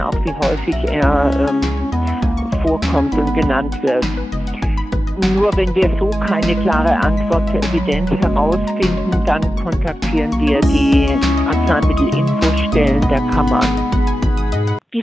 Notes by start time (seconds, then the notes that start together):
Already playing: A#3 C#4 F#4
0.12 F#1 A#4 A#5, kick, closed hi-hat
0.27 C#5 G#5, closed hi-hat
0.42 G#1 F#5, snare, closed hi-hat
0.57 A#5
0.72 B1 E5 A#6, closed hi-hat
0.87 A#4, closed hi-hat
1.02 C#2 G#3 C#4 E4 C#5, kick, closed hi-hat
1.32 E5, closed hi-hat
1.47 G#5, closed hi-hat
1.62 C#2 C#6, snare, closed hi-hat
1.77 C#5
1.92 E2 B3 D#5, closed hi-hat
2.07 E5, closed hi-hat
2.22 C#2 A#3 G#5, kick, closed hi-hat
2.37 C#6
2.52 C#2 G#3 C#5, kick, closed hi-hat
2.67 D#5, closed hi-hat
2.82 D#2 C#4 E5, snare, closed hi-hat
2.97 G#5
3.12 G#1 G#3 B3 D#4 B5, closed hi-hat
3.27 B4, closed hi-hat
3.42 B4, kick, closed hi-hat
3.72 F#5, closed hi-hat
3.87 G#5, closed hi-hat
4.02 G#1 B5, snare, closed hi-hat
4.17 B4
4.32 F#1 D#5, closed hi-hat
4.47 F#5, closed hi-hat
4.62 G#1 G#5, kick, closed hi-hat
4.77 B5
4.92 G#1 B4, kick, closed hi-hat
5.07 D#5, closed hi-hat
5.22 G#1 F#5, snare, closed hi-hat
5.37 G#5
5.52 F#1 B5, kick, closed hi-hat
5.67 B4, closed hi-hat
5.82 G#1 G#3 E4 B4, kick, closed hi-hat
6.12 G#5, closed hi-hat
6.27 B5, closed hi-hat
6.42 G#1 B6, snare, closed hi-hat
6.57 B4
6.72 B1 A#3 E5, closed hi-hat
6.87 G#5, closed hi-hat
7.02 G#1 G#3 B5, kick, closed hi-hat
7.17 B6
7.32 G#1 B4, kick, closed hi-hat
7.47 E5, closed hi-hat
7.62 A#1 F#3 G#5, snare, closed hi-hat
7.77 B5
7.92 E1 B6, closed hi-hat
8.07 B4, closed hi-hat
8.22 F#1 G#3 A#3 C#4 F#4 C#5, kick, closed hi-hat
8.52 G#5, closed hi-hat
8.67 A#5, closed hi-hat
8.82 F#1 G#3 C#6, snare, closed hi-hat
8.97 C#5
9.12 G#1 F#5, kick, closed hi-hat
9.27 G#5, closed hi-hat
9.42 F#1 A#5, kick, closed hi-hat
9.57 C#6
9.72 F#1 C#5, kick, closed hi-hat
9.87 F#5, closed hi-hat
10.02 G#1 A#3 G#5, snare, closed hi-hat
10.17 A#5
10.32 B1 C#6, closed hi-hat
10.47 C#5, closed hi-hat
10.56 D#4
10.62 C#2 G#3 C#4 E4 D#5 C#6, kick, closed hi-hat, crash
10.77 closed hi-hat
10.92 C#2, kick, closed hi-hat
11.07 C#6, closed hi-hat
11.22 C#2 D#6, snare, clap, closed hi-hat
11.37 D#5, closed hi-hat
11.52 D#2 B3 E5, closed hi-hat
11.67 G#5, closed hi-hat
11.75 A#3
11.82 C#2 G#3 C#6, kick, closed hi-hat
11.97 D#6, closed hi-hat
12.12 C#3 D#5, closed hi-hat
12.27 E5, closed hi-hat
12.42 C#2 G#5, snare, clap, closed hi-hat
12.57 C#6, closed hi-hat
12.72 G#1 B2 G#3 A#3 D#4 G#4 F#5 B5 D#6, closed hi-hat
12.87 D#5, closed hi-hat
13.02 B3 D#5, kick, closed hi-hat
13.17 closed hi-hat
13.32 G#1, closed hi-hat
13.47 B5, closed hi-hat
13.62 G#1 D#6, snare, clap, closed hi-hat
13.77 D#5, closed hi-hat
13.92 G#1 F#5, kick, closed hi-hat
14.07 G#5, closed hi-hat
14.22 G#1 B5, kick, closed hi-hat
14.37 D#6, closed hi-hat
14.52 G#2 D#5, closed hi-hat
14.67 F#5, closed hi-hat